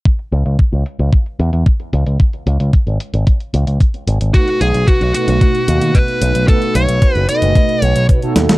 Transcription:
0.05 kick, closed hi-hat
0.19 closed hi-hat
0.32 C#2, closed hi-hat
0.46 C#2, closed hi-hat
0.59 kick, closed hi-hat
0.72 C#2, closed hi-hat
0.86 closed hi-hat
0.99 C#2, closed hi-hat
1.13 kick, closed hi-hat
1.26 closed hi-hat
1.39 E2, closed hi-hat
1.53 E2, closed hi-hat
1.66 kick, closed hi-hat
1.80 closed hi-hat
1.93 C#2, closed hi-hat
2.06 C#2, closed hi-hat
2.20 kick, closed hi-hat
2.33 closed hi-hat
2.46 C#2, closed hi-hat
2.60 C#2, closed hi-hat
2.73 kick, closed hi-hat
2.87 G#1, closed hi-hat
3.00 closed hi-hat
3.13 G#1, closed hi-hat
3.27 kick, closed hi-hat
3.40 closed hi-hat
3.54 C#2, closed hi-hat
3.67 C#2, closed hi-hat
3.80 kick, closed hi-hat
3.94 closed hi-hat
4.07 G#1, closed hi-hat
4.21 G#1, closed hi-hat
4.34 B2 A3 D#4 F#4 B4, kick, closed hi-hat
4.48 closed hi-hat
4.61 B1 G#4, closed hi-hat
4.74 B1, closed hi-hat
4.88 F#4, kick, closed hi-hat
5.01 B1, closed hi-hat
5.14 B2 A3 D#4 F#4 B4, closed hi-hat
5.28 B1, closed hi-hat
5.41 kick, closed hi-hat
5.55 closed hi-hat
5.68 D#2, closed hi-hat
5.81 D#2, closed hi-hat
5.95 B4, kick, closed hi-hat
6.08 closed hi-hat
6.21 B1, closed hi-hat
6.35 B1, closed hi-hat
6.48 B2 A3 D#4 F#4 A4 B4, kick, closed hi-hat
6.62 closed hi-hat
6.75 B1 C#5, closed hi-hat
6.88 B1, closed hi-hat
7.02 kick, closed hi-hat
7.15 F#1, closed hi-hat
7.29 B2 A3 D#4 F#4 B4 D#5, closed hi-hat
7.42 F#1, closed hi-hat
7.55 kick, closed hi-hat
7.69 closed hi-hat
7.82 B1 C#5, closed hi-hat
7.96 B1, closed hi-hat
8.09 kick, closed hi-hat
8.22 B2 A3 D#4 F#4 A4, closed hi-hat
8.36 D#2, snare, closed hi-hat
8.49 D#2, snare, closed hi-hat

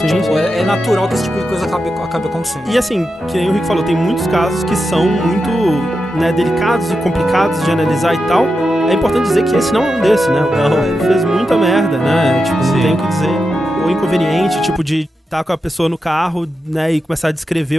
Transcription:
Already playing: E2 G#3 E4 G#4 E5
0.08 A2 E3 A3 E4 A4 C#5 E5
0.36 D#5
0.59 A#2 F#3 C#4 F#4 C#5 E5
0.87 F#5
1.10 D#2 A3 B3 F#4 A4 B4 D#5
1.62 E2 B3 E4 G#4 B4
2.16 G#3 B3 B4
2.43 C#5
2.68 G#3 B3 D#5
2.95 E5
3.20 E2 E3 B3 B4 G#5
3.46 B3 C#4
3.70 D#4 G#4
3.95 E4 E5
4.19 D#2 F#3 F#4 C5 A5
4.44 F#4 A4
4.69 D#2 G#4 B4
4.94 B3 F#4
5.18 D#4 A4
5.42 C#4 F#5
5.67 B3 B4
5.93 A4
6.17 E2 E3 E4 G#5
6.41 B3 F#4
6.65 G#4
6.90 A4 E5
7.14 F#2 D#3 B4 A5
7.38 D#4 A4
7.61 G#2 E3 B4 C#5 G#5
7.85 B3 B4
8.09 G#4
8.33 F#4 E5
8.57 E4 B4
8.81 G#4
9.05 E2 G#4
9.30 C#4 F#4
9.54 E3 G#4 C#5 E5
9.79 C#5 E5
10.02 E3 B4 C#5 E5
10.27 E4
10.51 A2 A4
10.76 C#4
11.00 E3 F#4 C#5 E5
11.25 G#4 C#5
11.50 E3 E4 C#5 E5
11.75 C#4 E4
11.98 G#2 E3 B3 E5 G#5
12.24 C#4 E4 E5
12.48 F#2 F#3 D#4 D#5 A5
12.74 E4 F#4 D#5
12.99 G#2 F#3 D#4 C5 G#5
13.24 E4 F#4 C5
13.50 C#2 E3 D#4 C#5 G#5
13.77 G#3
14.02 E3 C#4 C#5 E5 G#5
14.30 E5 F#5
14.55 G#4 G#5

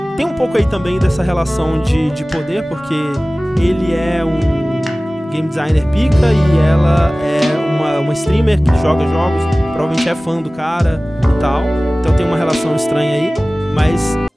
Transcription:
Already playing: D3 E3 G3 B3 G4 F#5
0.18 E4
0.59 A1 C#4, kick, closed hi-hat
0.96 B2 B3
1.01 B1 D3 C#5, kick, closed hi-hat
1.08 A4
1.46 A3
1.86 B3, kick, closed hi-hat
2.09 D4
2.29 finger snap, closed hi-hat
2.73 C#4
3.14 G1 E4, closed hi-hat
3.37 F#4
3.52 A2 E3
3.56 A1 G3 B3 E4, kick, closed hi-hat
3.61 D4 F#4
4.42 kick, closed hi-hat
4.84 finger snap, closed hi-hat
5.69 C#2 D4, kick, closed hi-hat
6.07 D3 A3
6.12 D2 A3 E4 F#4 C#5, kick, closed hi-hat, crash
6.18 F#4
6.97 D4, kick, closed hi-hat
7.39 E4, snare, closed hi-hat
8.24 D2 A4, closed hi-hat
8.63 E3 B3
8.67 E2 G3 B3 D4 E4 G4, kick, closed hi-hat
8.71 G4 F#5
9.52 muted fingered electric bass stroke, kick, closed hi-hat
9.95 snare, closed hi-hat
10.79 A1 D4, kick, closed hi-hat
11.18 B2 B3
11.22 B1 D4 F#4 A4 C#5, kick, closed hi-hat
11.27 D4 A4
12.08 D4, kick, closed hi-hat
12.50 E4, snare, closed hi-hat
13.35 G1 A4, closed hi-hat
13.74 A2 E3
13.78 A1 G3 B3 G4 B4, kick, closed hi-hat
13.82 D4 F#5

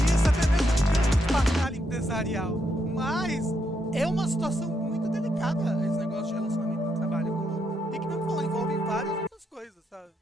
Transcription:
Already playing: A1 E3 G3 E4
0.08 closed hi-hat, cabasa
0.25 A1, kick, closed hi-hat
0.34 cabasa
0.43 kick, closed hi-hat, cabasa
0.60 snare, closed hi-hat
0.69 snare, closed hi-hat, cabasa
0.77 G1, closed hi-hat, cabasa
0.86 closed hi-hat
0.95 A1, closed hi-hat
1.04 cabasa
1.12 kick, closed hi-hat, cabasa
1.21 closed hi-hat
1.30 snare, closed hi-hat
1.39 kick, snare, closed hi-hat, cabasa
1.47 E2, snare, closed hi-hat, cabasa
1.56 snare
1.65 E3 A3 A4, downlifter
1.82 closed hi-hat
2.17 closed hi-hat
2.52 closed hi-hat
2.87 closed hi-hat
3.04 closed hi-hat
3.22 closed hi-hat
3.39 closed hi-hat
3.56 closed hi-hat
3.74 closed hi-hat
3.91 closed hi-hat
4.00 closed hi-hat
4.09 closed hi-hat
4.26 closed hi-hat
4.44 D5, closed hi-hat
4.61 closed hi-hat
4.79 closed hi-hat
4.96 closed hi-hat
5.13 closed hi-hat
5.31 closed hi-hat
5.48 closed hi-hat
5.66 closed hi-hat
5.83 closed hi-hat
6.01 closed hi-hat
6.18 closed hi-hat
6.27 closed hi-hat
6.36 closed hi-hat
6.53 closed hi-hat
6.71 closed hi-hat
6.79 closed hi-hat
6.88 closed hi-hat
7.05 closed hi-hat
7.23 G3 A4, closed hi-hat
7.40 closed hi-hat
7.58 closed hi-hat
7.75 closed hi-hat
7.93 closed hi-hat
8.10 closed hi-hat
8.27 closed hi-hat
8.45 closed hi-hat
8.62 closed hi-hat
8.80 closed hi-hat
8.97 closed hi-hat
9.06 closed hi-hat
9.15 closed hi-hat

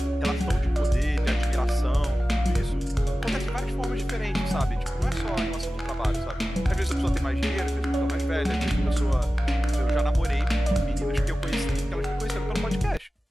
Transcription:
Already playing: C#2
0.25 G#4, finger snap, snare, closed hi-hat, low conga
0.41 F#5, closed hi-hat, low conga
0.50 A#1, finger snap, kick, closed hi-hat
0.66 F4
0.76 D5, finger snap, closed hi-hat, shaker
0.85 shaker
0.92 D4, kick, closed hi-hat, shaker
1.02 closed hi-hat
1.17 A#4, finger snap
1.27 F5, snare
1.43 finger snap, closed hi-hat
1.53 F4, closed hi-hat
1.69 D5, finger snap
1.78 D4
1.94 kick, closed hi-hat
2.04 A#4, finger snap, closed hi-hat
2.20 F5
2.30 finger snap, snare, closed hi-hat
2.46 F4, closed hi-hat, low conga
2.55 F#1 A#4, finger snap, kick, closed hi-hat
2.71 C#4
2.81 closed hi-hat, shaker
2.86 shaker
2.90 shaker
2.97 G#4, finger snap, kick, closed hi-hat
3.07 C#5, closed hi-hat
3.23 finger snap
3.28 snare
3.32 F#4, closed hi-hat
3.40 closed hi-hat
3.48 A#4, finger snap
3.58 C#4, closed hi-hat
3.84 F#4, finger snap, closed hi-hat
3.99 F#4, closed hi-hat
4.09 finger snap, closed hi-hat
4.25 G#5
4.35 C#5, finger snap, snare, low conga
4.51 F#5, closed hi-hat, low conga
4.61 E1, kick, closed hi-hat
4.76 B4
4.86 G#5, finger snap, closed hi-hat, shaker
5.02 kick, closed hi-hat
5.12 E4, finger snap, closed hi-hat
5.17 finger snap
5.20 finger snap
5.28 E5, finger snap
5.34 E4, finger snap
5.37 finger snap, snare
5.53 closed hi-hat
5.63 B4, closed hi-hat
5.79 G#5, finger snap
5.86 finger snap
5.89 finger snap, closed hi-hat
5.94 finger snap
5.97 finger snap
6.05 E4, finger snap, kick, closed hi-hat
6.14 E5, closed hi-hat
6.30 E4, finger snap
6.40 snare, closed hi-hat
6.56 B4, closed hi-hat, low conga
6.66 C#2 F#5, finger snap, kick, closed hi-hat
6.70 closed hi-hat
6.74 closed hi-hat
6.78 closed hi-hat
6.82 closed hi-hat
6.84 closed hi-hat
6.86 closed hi-hat
6.89 C#4, finger snap, closed hi-hat, shaker
6.97 closed hi-hat
7.00 closed hi-hat
7.07 C#5, kick, closed hi-hat
7.14 C#4, finger snap, closed hi-hat
7.17 closed hi-hat
7.43 G#4, snare
7.58 F#5, finger snap, closed hi-hat
7.68 closed hi-hat
7.84 C#4, finger snap
7.94 C#5, closed hi-hat
8.10 C#4, finger snap, closed hi-hat
8.20 closed hi-hat
8.36 G#4
8.45 F#5, finger snap, snare, closed hi-hat, low conga
8.51 snare
8.54 snare
8.61 snare, closed hi-hat, low conga
8.64 low conga
8.66 snare, low conga
8.68 D4, finger snap, closed hi-hat, low conga
8.71 A#1, kick, low conga
8.75 low conga
8.79 low conga
8.83 D5, low conga
8.97 D4, finger snap, closed hi-hat, shaker
9.12 kick, closed hi-hat
9.22 A#4, closed hi-hat
9.38 F5, finger snap
9.48 snare
9.64 D4, finger snap
9.69 closed hi-hat
9.73 D5, closed hi-hat
9.89 D4, finger snap
9.99 closed hi-hat
10.15 A#4, kick, closed hi-hat
10.25 F5, finger snap, closed hi-hat
10.30 finger snap
10.33 finger snap
10.41 finger snap
10.47 D4, finger snap
10.50 finger snap, snare, closed hi-hat
10.66 D5, closed hi-hat
10.71 low conga
10.76 F#1 C#4, finger snap, kick, closed hi-hat
10.97 shaker
11.02 G#4
11.17 C#5, finger snap, kick, closed hi-hat
11.27 closed hi-hat
11.43 C#4, finger snap
11.48 closed hi-hat
11.53 A#4, snare
11.69 C#4, finger snap, kick, closed hi-hat
11.75 closed hi-hat
11.79 closed hi-hat
11.94 G#4
12.04 F#5, finger snap, closed hi-hat
12.20 closed hi-hat
12.30 A#4, finger snap, closed hi-hat
12.46 G#4
12.56 A#4, finger snap, snare, closed hi-hat, low conga
12.71 closed hi-hat, low conga
12.81 E1 E4, kick, closed hi-hat

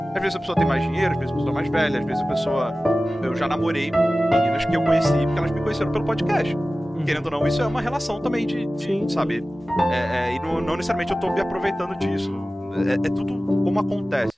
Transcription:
Already playing: D2 A2 D3 F3 F5 G5 A5
0.56 E2 D5 G#5
0.96 B2
1.34 D3
1.73 G#3 G#5
2.11 F#5
2.29 E5
2.47 D5
2.85 A2 F4 D5
3.21 F3
3.58 A2
3.93 F3 E5
4.31 A2 C#5 F5
4.68 E3
4.86 E5
5.04 D2 F4 D5
5.42 A2
5.79 D3
6.20 F3
7.41 D2 F4 D5
8.22 F3 A3 D4
9.00 F3 A3 D4
9.68 A#5
9.76 F2 C5 A5
10.50 F3 A3 C4
10.89 F5
11.09 G5
11.26 F3 A3 C4 A5
11.64 G5
12.00 G2
12.75 B2 G3 D4
13.48 B2 G3 D4
14.24 A2

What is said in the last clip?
Às vezes a pessoa tem mais dinheiro, às vezes a pessoa é mais velha, às vezes a pessoa. Eu já namorei meninas que eu conheci porque elas me conheceram pelo podcast. Uhum. Querendo ou não, isso é uma relação também de. de, Sim, sabe? É, é, e não, não necessariamente eu tô me aproveitando disso. É, é tudo como acontece.